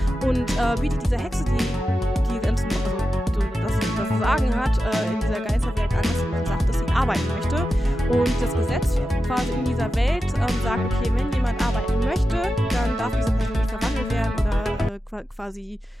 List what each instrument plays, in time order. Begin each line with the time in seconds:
Already playing: analog synth bass E1, analog synth pad E3 E4 G#4 B4
0.07 clean electric guitar C#3, closed hi-hat
0.21 analog synth bass E1, clean electric guitar C#4, kick, closed hi-hat
0.35 clean electric guitar G#3, closed hi-hat
0.49 analog synth bass E1, clean electric guitar C#3, snare, closed hi-hat
0.63 clean electric guitar C#3, closed hi-hat
0.77 analog synth bass E1, clean electric guitar E3, closed hi-hat
0.91 clean electric guitar C#3, closed hi-hat
1.04 analog synth bass F#1, analog synth pad F#3 F#4 A4 C#5, kick, closed hi-hat
1.19 clean electric guitar F#3, closed hi-hat
1.32 analog synth bass F#1, clean electric guitar F#4, closed hi-hat
1.46 analog synth bass F#1, clean electric guitar C#4, closed hi-hat, mid tom
1.60 analog synth bass F#1, clean electric guitar F#3, snare, closed hi-hat
1.74 clean electric guitar F#3, closed hi-hat
1.88 analog synth bass F#2, clean electric guitar A3
2.02 analog synth bass F#1, clean electric guitar F#3, closed hi-hat
2.16 analog synth bass F#1, kick, closed hi-hat
2.30 clean electric guitar F#3, closed hi-hat
2.43 analog synth bass F#1, clean electric guitar F#4, kick, closed hi-hat
2.57 clean electric guitar C#4, closed hi-hat
2.71 analog synth bass F#1, clean electric guitar F#3, snare, closed hi-hat
2.85 clean electric guitar F#3, closed hi-hat
2.99 analog synth bass F#1, clean electric guitar A3, closed hi-hat
3.13 clean electric guitar F#3, closed hi-hat
3.27 analog synth bass A1, analog synth pad A3 E5, kick, closed hi-hat
3.41 clean electric guitar A3, closed hi-hat
3.55 analog synth bass A1, clean electric guitar A4, closed hi-hat
3.68 analog synth bass A1, clean electric guitar E4, closed hi-hat, mid tom
3.82 analog synth bass A1, clean electric guitar A3, snare, closed hi-hat
3.96 clean electric guitar A3, closed hi-hat
4.10 analog synth bass A2, clean electric guitar C#4
4.24 analog synth bass A1, clean electric guitar A3, closed hi-hat
4.38 analog synth bass A2, kick, closed hi-hat
4.52 clean electric guitar A3, closed hi-hat
4.66 analog synth bass A1, clean electric guitar A4, kick, closed hi-hat
4.80 clean electric guitar E4, closed hi-hat
4.93 analog synth bass A2, clean electric guitar A3, snare, closed hi-hat
5.07 clean electric guitar A3, closed hi-hat
5.21 analog synth bass A1, clean electric guitar C#4, closed hi-hat
5.35 clean electric guitar A3, closed hi-hat
5.49 analog synth bass E1, analog synth pad E3 E4 G#4 B4, kick, closed hi-hat
5.63 clean electric guitar E3, closed hi-hat
5.77 analog synth bass E1, clean electric guitar E4, closed hi-hat
5.91 analog synth bass E1, clean electric guitar B3, closed hi-hat, mid tom
6.04 analog synth bass E1, clean electric guitar E3, snare, closed hi-hat
6.18 clean electric guitar E3, closed hi-hat
6.32 analog synth bass E2, clean electric guitar G#3
6.46 analog synth bass E1, clean electric guitar E3, closed hi-hat
6.60 analog synth bass E1, kick, closed hi-hat
6.74 clean electric guitar E3, closed hi-hat
6.88 analog synth bass E1, clean electric guitar E4, kick, closed hi-hat
7.02 clean electric guitar B3, closed hi-hat
7.16 analog synth bass E1, clean electric guitar E3, snare, closed hi-hat
7.29 clean electric guitar E3, closed hi-hat
7.43 analog synth bass E1, clean electric guitar G#3, closed hi-hat
7.57 clean electric guitar E3, closed hi-hat
7.71 analog synth bass E1, analog synth pad E4, kick, closed hi-hat
7.85 clean electric guitar C#3, closed hi-hat
7.99 analog synth bass E1, clean electric guitar C#4, closed hi-hat
8.13 analog synth bass E1, clean electric guitar G#3, closed hi-hat, mid tom
8.27 analog synth bass E1, clean electric guitar C#3, snare, closed hi-hat
8.41 clean electric guitar C#3, closed hi-hat
8.55 analog synth bass E2, clean electric guitar E3
8.68 analog synth bass E1, clean electric guitar C#3, closed hi-hat
8.82 analog synth bass E1, kick, closed hi-hat
8.96 clean electric guitar C#3, closed hi-hat
9.10 analog synth bass E1, clean electric guitar C#4, kick, closed hi-hat
9.24 clean electric guitar G#3, closed hi-hat
9.38 analog synth bass E1, clean electric guitar C#3, snare, closed hi-hat
9.52 clean electric guitar C#3, closed hi-hat
9.66 analog synth bass E1, clean electric guitar E3, closed hi-hat
9.80 clean electric guitar C#3, closed hi-hat
9.93 analog synth bass F#1, analog synth pad F#3 F#4 A4 C#5, kick, closed hi-hat
10.08 clean electric guitar F#3, closed hi-hat
10.21 analog synth bass F#1, clean electric guitar F#4, closed hi-hat
10.35 analog synth bass F#1, clean electric guitar C#4, closed hi-hat, mid tom
10.49 analog synth bass F#1, clean electric guitar F#3, snare, closed hi-hat
10.63 clean electric guitar F#3, closed hi-hat
10.77 analog synth bass F#2, clean electric guitar A3
10.91 analog synth bass F#1, clean electric guitar F#3, closed hi-hat
11.05 analog synth bass F#1, kick, closed hi-hat
11.19 clean electric guitar F#3, closed hi-hat
11.32 analog synth bass F#1, clean electric guitar F#4, kick, closed hi-hat
11.46 clean electric guitar C#4, closed hi-hat
11.60 analog synth bass F#1, clean electric guitar F#3, snare, closed hi-hat
11.74 clean electric guitar F#3, closed hi-hat
11.88 analog synth bass F#1, clean electric guitar A3, closed hi-hat
12.02 clean electric guitar F#3, closed hi-hat
12.16 analog synth bass A1, analog synth pad A3 E5, kick, closed hi-hat
12.30 clean electric guitar A3, closed hi-hat
12.44 analog synth bass A1, clean electric guitar A4, closed hi-hat
12.57 analog synth bass A1, clean electric guitar E4, closed hi-hat, mid tom
12.71 analog synth bass A1, clean electric guitar A3, snare, closed hi-hat
12.85 clean electric guitar A3, closed hi-hat
12.99 analog synth bass A2, clean electric guitar C#4, closed hi-hat
13.13 analog synth bass A1, clean electric guitar A3, closed hi-hat
13.27 analog synth bass A2, kick, closed hi-hat
13.41 clean electric guitar A3, snare, closed hi-hat
13.55 analog synth bass A1, clean electric guitar A3, kick, closed hi-hat
13.68 clean electric guitar A3, closed hi-hat
13.82 analog synth bass A1, clean electric guitar A3, snare, closed hi-hat
13.96 clean electric guitar E4, closed hi-hat
14.10 analog synth bass A1, clean electric guitar A3, closed hi-hat
14.24 clean electric guitar A3, closed hi-hat
14.38 analog synth bass E1, analog synth pad E3 E4 G#4 B4, synth arpeggio sound E5, kick, closed hi-hat
14.52 clean electric guitar E3, synth arpeggio sound B4, closed hi-hat
14.66 analog synth bass E1, clean electric guitar E4, synth arpeggio sound G#4, closed hi-hat
14.80 analog synth bass E1, clean electric guitar B3, synth arpeggio sound E4, closed hi-hat, mid tom